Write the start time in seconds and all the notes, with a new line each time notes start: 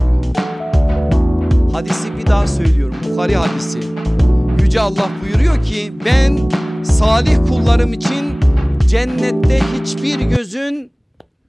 Already playing: B1 E3 A3 D4 F#4
0.23 closed hi-hat
0.35 A4 F#5, snare, clap, closed hi-hat
0.60 E5
0.73 D2 F#4 D5, kick, closed hi-hat
0.96 D4 B4
1.08 E2 E3 A3 D4, kick, closed hi-hat
1.13 F#4
1.51 kick, closed hi-hat
1.74 closed hi-hat
1.88 snare, clap, closed hi-hat
2.13 C#2
2.27 C#2, kick, closed hi-hat
2.65 kick, closed hi-hat
2.92 snare
3.01 E3 A3 D4, closed hi-hat
3.06 A4
3.29 B1, closed hi-hat
3.42 snare, clap, closed hi-hat
3.82 closed hi-hat
4.05 A1, closed hi-hat
4.18 B1 E3 A3 D4, kick, closed hi-hat
4.22 F4
4.29 F#4
4.59 kick, closed hi-hat
4.96 snare, clap, closed hi-hat
5.21 A1
5.34 A1, kick, closed hi-hat
5.74 closed hi-hat
6.00 snare
6.09 B1 E3 A3 D4, kick, closed hi-hat
6.14 F#4
6.37 closed hi-hat
6.50 snare, clap, closed hi-hat
6.89 D2, kick, closed hi-hat
7.24 E2 E3 A3 D4, kick, closed hi-hat
7.30 F#4
7.66 kick, closed hi-hat
8.03 snare, clap, closed hi-hat
8.28 C#2
8.42 C#2, kick, closed hi-hat
8.80 kick, closed hi-hat
9.07 snare
9.16 E3 A3 D4, closed hi-hat
9.21 G4
9.44 B1, kick, closed hi-hat
9.58 snare, clap, closed hi-hat
9.98 closed hi-hat
10.21 A1
10.31 E3 A3